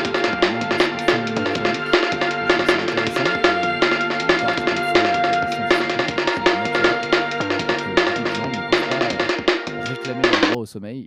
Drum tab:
HH |x-x-x-x-x-xx-xx-|x-x-x-x-x-x-x-x-|x-x-x-x-x-x-x-x-|x-x-x-x-x-x-x-x-|
SD |-oo-o--oo--o---o|-o--oo-o--oooooo|-oo-o---oo-o-o-o|-o--oo-o----oooo|
BD |o--o------------|o-----o---------|o--o------------|o--------o------|

HH |x-x-x-x-x-xx-xx-|x-x-x-x-x-x-x-x-|x-x-x-x-x-x-xxx-|
SD |-oo-o--oo--o---o|-o--oo-o----oooo|-oo-o-------ooo-|
BD |o--o------------|o--------o------|o--o------------|